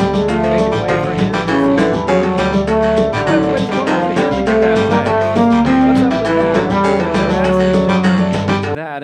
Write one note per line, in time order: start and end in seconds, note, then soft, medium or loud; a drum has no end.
0.00 0.68 D2 medium
0.00 0.11 G3 medium
0.00 0.21 G3 medium
0.00 low timbale medium
0.13 0.29 G#3 medium
0.13 0.26 A3 medium
0.13 0.26 A4 medium
0.13 0.26 D5 medium
0.13 high conga medium
0.13 short guiro medium
0.13 maracas soft
0.28 0.53 F3 medium
0.28 0.71 A3 medium
0.28 0.53 F4 medium
0.28 0.53 F5 medium
0.28 high bongo medium
0.28 high conga soft
0.28 high timbale medium
0.28 long guiro medium
0.28 maracas medium
0.43 0.59 F3 medium
0.43 high bongo soft
0.43 high timbale medium
0.43 maracas soft
0.58 0.83 A3 medium
0.58 0.83 A4 medium
0.58 0.83 D5 medium
0.58 high bongo medium
0.58 high conga loud
0.58 low timbale medium
0.58 short guiro medium
0.58 maracas medium
0.72 1.15 A1 loud
0.72 1.33 D3 medium
0.72 0.80 G3 medium
0.72 high conga soft
0.72 short guiro medium
0.72 maracas soft
0.88 1.11 F3 medium
0.88 1.01 F3 medium
0.88 1.01 F4 medium
0.88 1.01 F5 medium
0.88 high bongo medium
0.88 high conga soft
0.88 low conga medium
0.88 high timbale medium
0.88 long guiro medium
0.88 maracas medium
1.03 1.28 A3 medium
1.03 1.28 A4 medium
1.03 1.28 D5 medium
1.03 high bongo soft
1.03 high conga soft
1.03 low conga medium
1.03 maracas soft
1.18 1.87 A1 medium
1.18 high bongo medium
1.18 low bongo medium
1.18 high conga medium
1.18 high timbale medium
1.18 low timbale medium
1.18 short guiro medium
1.18 maracas medium
1.33 1.58 E3 medium
1.33 1.41 G3 medium
1.33 1.58 E4 medium
1.33 1.58 E5 medium
1.33 high bongo soft
1.33 high timbale medium
1.33 short guiro medium
1.33 maracas soft
1.48 1.76 C#3 medium
1.48 1.64 E3 medium
1.48 high bongo medium
1.48 high conga soft
1.48 high timbale loud
1.48 long guiro medium
1.48 maracas medium
1.63 1.75 G3 medium
1.63 1.75 G4 medium
1.63 1.75 A4 medium
1.63 high conga soft
1.63 maracas soft
1.77 1.93 D3 medium
1.77 2.05 E3 medium
1.77 1.90 E3 medium
1.77 1.90 E4 medium
1.77 1.90 E5 medium
1.77 high bongo medium
1.77 high conga loud
1.77 high timbale medium
1.77 low timbale medium
1.77 short guiro medium
1.77 maracas medium
1.92 2.34 E2 loud
1.92 2.17 G3 medium
1.92 2.17 G4 medium
1.92 2.17 A4 medium
1.92 high conga soft
1.92 short guiro medium
1.92 maracas soft
2.07 2.23 C#3 medium
2.07 2.49 F#3 medium
2.07 high bongo medium
2.07 high conga soft
2.07 high timbale medium
2.07 long guiro medium
2.07 maracas medium
2.23 2.47 G3 medium
2.23 2.47 G4 medium
2.23 2.48 A4 medium
2.23 high conga soft
2.23 high timbale medium
2.23 maracas soft
2.38 3.07 D2 medium
2.38 2.54 G3 medium
2.38 high bongo medium
2.38 low bongo medium
2.38 high conga medium
2.38 low timbale medium
2.38 short guiro medium
2.38 maracas medium
2.52 2.59 G3 medium
2.52 2.65 A3 medium
2.52 2.65 A4 medium
2.52 2.65 D5 medium
2.52 high conga medium
2.52 short guiro medium
2.52 maracas soft
2.66 2.92 F#3 medium
2.66 3.08 A3 loud
2.66 2.92 F#4 medium
2.66 2.92 F#5 medium
2.66 high bongo medium
2.66 high conga soft
2.66 high timbale medium
2.66 long guiro medium
2.66 maracas medium
2.82 2.98 F#3 medium
2.82 high bongo soft
2.82 high conga soft
2.82 high timbale medium
2.82 maracas soft
2.97 3.22 A3 medium
2.97 3.22 A4 medium
2.97 3.22 D5 medium
2.97 high bongo medium
2.97 high conga loud
2.97 low timbale medium
2.97 short guiro medium
2.97 maracas medium
3.11 3.54 A1 medium
3.11 3.67 D3 medium
3.11 3.20 G3 medium
3.11 high conga soft
3.11 short guiro medium
3.11 maracas soft
3.26 3.50 F#3 medium
3.26 3.39 F#3 medium
3.26 3.39 F#4 medium
3.26 3.40 F#5 medium
3.26 high bongo medium
3.26 high conga soft
3.26 low conga medium
3.26 high timbale medium
3.26 long guiro medium
3.26 maracas medium
3.38 high timbale medium
3.43 3.67 A3 medium
3.43 3.67 A4 medium
3.43 3.67 D5 medium
3.43 high bongo soft
3.43 high conga soft
3.43 maracas soft
3.49 low timbale medium
3.57 4.26 F1 medium
3.57 high bongo medium
3.57 low bongo medium
3.57 high conga medium
3.57 short guiro medium
3.57 maracas medium
3.69 3.79 G3 medium
3.69 3.97 G3 medium
3.69 3.97 G4 medium
3.69 high bongo soft
3.69 low timbale medium
3.69 short guiro medium
3.69 maracas soft
3.73 3.97 G5 medium
3.78 low timbale medium
3.86 4.02 D#3 medium
3.86 4.14 F3 loud
3.86 high bongo medium
3.86 high conga soft
3.86 high timbale loud
3.86 long guiro medium
3.86 maracas medium
4.02 4.14 C4 medium
4.02 4.14 C5 medium
4.02 4.14 F5 medium
4.02 high conga soft
4.02 maracas soft
4.16 4.31 D3 medium
4.16 4.46 G3 medium
4.16 4.29 G3 medium
4.16 4.29 G4 medium
4.16 4.29 G5 medium
4.16 high bongo medium
4.16 high conga loud
4.16 high timbale medium
4.16 low timbale medium
4.16 short guiro medium
4.16 maracas medium
4.30 4.72 C2 loud
4.30 4.56 C4 medium
4.30 4.56 C5 medium
4.30 4.56 F5 medium
4.30 high conga soft
4.30 short guiro medium
4.30 maracas soft
4.46 4.62 C3 medium
4.46 4.88 A3 loud
4.46 high bongo medium
4.46 high conga soft
4.46 high timbale medium
4.46 long guiro medium
4.46 maracas medium
4.61 4.86 C4 medium
4.61 4.86 C5 medium
4.61 4.86 F5 medium
4.61 high conga soft
4.61 high timbale medium
4.61 maracas soft
4.75 5.45 G1 medium
4.75 4.99 G3 medium
4.75 high bongo medium
4.75 low bongo medium
4.75 high conga medium
4.75 low timbale medium
4.75 short guiro medium
4.75 maracas medium
4.90 5.03 A#3 medium
4.90 4.97 A#3 loud
4.90 5.03 A#4 medium
4.90 5.03 D5 medium
4.90 high conga medium
4.90 short guiro medium
4.90 maracas soft
5.05 5.30 G3 medium
5.05 5.33 A3 loud
5.05 5.30 G4 medium
5.05 5.30 G5 medium
5.05 high bongo medium
5.05 high timbale loud
5.05 long guiro medium
5.05 maracas medium
5.20 5.36 F3 medium
5.20 high bongo soft
5.20 high conga soft
5.20 high timbale medium
5.20 maracas soft
5.35 5.60 A#3 medium
5.35 5.63 A#3 loud
5.35 5.60 A#4 medium
5.35 5.60 D5 medium
5.35 high bongo medium
5.35 high conga loud
5.35 low timbale medium
5.35 short guiro medium
5.35 maracas medium
5.50 5.92 D2 medium
5.50 5.59 G3 medium
5.50 high conga soft
5.50 short guiro medium
5.50 maracas soft
5.65 5.90 F3 medium
5.65 5.77 G3 medium
5.65 6.07 C4 loud
5.65 5.78 G4 medium
5.65 5.78 G5 medium
5.65 high bongo medium
5.65 high conga soft
5.65 low conga medium
5.65 high timbale medium
5.65 long guiro medium
5.65 maracas medium
5.80 6.05 A#3 medium
5.80 6.05 A#4 medium
5.80 6.05 D5 medium
5.80 high bongo soft
5.80 high conga soft
5.80 maracas soft
5.94 6.64 A1 loud
5.94 high bongo medium
5.94 low bongo medium
5.94 high conga medium
5.94 high timbale medium
5.94 low timbale medium
5.94 short guiro medium
5.94 maracas medium
6.10 6.35 E3 medium
6.10 6.18 G3 medium
6.10 6.35 E4 medium
6.10 6.35 E5 medium
6.10 high bongo soft
6.10 high timbale medium
6.10 short guiro medium
6.10 maracas soft
6.25 6.40 E3 medium
6.25 6.53 E3 loud
6.25 high bongo medium
6.25 high conga soft
6.25 high timbale medium
6.25 long guiro medium
6.25 maracas medium
6.40 6.52 G3 medium
6.40 6.52 G4 medium
6.40 6.52 A4 medium
6.40 maracas soft
6.54 6.70 D3 medium
6.54 6.67 E3 medium
6.54 6.70 F#3 medium
6.54 6.67 E4 medium
6.54 6.67 E5 medium
6.54 high bongo medium
6.54 high conga loud
6.54 high timbale loud
6.54 low timbale medium
6.54 short guiro medium
6.54 maracas medium
6.69 7.11 E2 medium
6.69 6.94 G3 medium
6.69 6.98 G3 loud
6.69 6.94 G4 medium
6.69 6.94 A4 medium
6.69 high conga soft
6.69 short guiro medium
6.69 maracas soft
6.84 7.00 C#3 medium
6.84 high bongo medium
6.84 high conga soft
6.84 high timbale medium
6.84 maracas medium
6.99 7.30 E3 loud
6.99 7.23 G3 medium
6.99 7.24 G4 medium
6.99 7.24 A4 medium
6.99 high conga soft
6.99 high timbale medium
6.99 maracas soft
7.14 7.83 D2 medium
7.14 7.30 G3 medium
7.14 high bongo medium
7.14 low bongo medium
7.14 high conga medium
7.14 low timbale medium
7.14 short guiro medium
7.14 maracas medium
7.28 8.33 F#3 medium
7.28 7.41 A3 medium
7.28 7.41 A4 medium
7.28 7.41 D5 medium
7.28 high conga medium
7.28 short guiro medium
7.28 maracas soft
7.44 7.68 F#3 medium
7.44 7.68 F#4 medium
7.44 7.69 F#5 medium
7.44 high bongo medium
7.44 high conga soft
7.44 high timbale loud
7.44 long guiro medium
7.44 maracas medium
7.58 7.75 F#3 medium
7.58 high bongo soft
7.58 high conga soft
7.58 high timbale medium
7.58 maracas soft
7.73 7.98 A3 medium
7.73 7.98 A4 medium
7.73 7.99 D5 medium
7.73 high bongo medium
7.73 high conga loud
7.73 low timbale medium
7.73 short guiro medium
7.73 maracas medium
7.88 8.30 F#2 medium
7.88 7.96 G3 medium
7.88 high conga soft
7.88 short guiro medium
7.88 maracas soft
8.03 8.27 F#3 medium
8.03 8.16 F#3 medium
8.03 8.16 F#4 medium
8.03 8.16 F#5 medium
8.03 high bongo medium
8.03 high conga medium
8.03 high timbale medium
8.03 long guiro medium
8.03 maracas medium
8.17 8.43 A3 medium
8.17 8.43 A4 medium
8.17 8.43 D5 medium
8.17 high bongo soft
8.17 high conga medium
8.17 maracas soft
8.32 8.75 G2 medium
8.32 high bongo medium
8.32 low bongo medium
8.32 low conga medium
8.32 high timbale medium
8.32 low timbale medium
8.32 short guiro medium
8.32 maracas medium
8.48 8.61 G3 medium
8.48 8.56 G3 medium
8.48 8.61 G4 medium
8.48 8.61 G5 medium
8.48 high bongo soft
8.48 low conga loud
8.48 high timbale medium
8.48 short guiro medium
8.48 maracas soft
8.62 8.75 D3 medium
8.62 high bongo medium
8.62 high conga soft
8.62 high timbale loud
8.62 maracas medium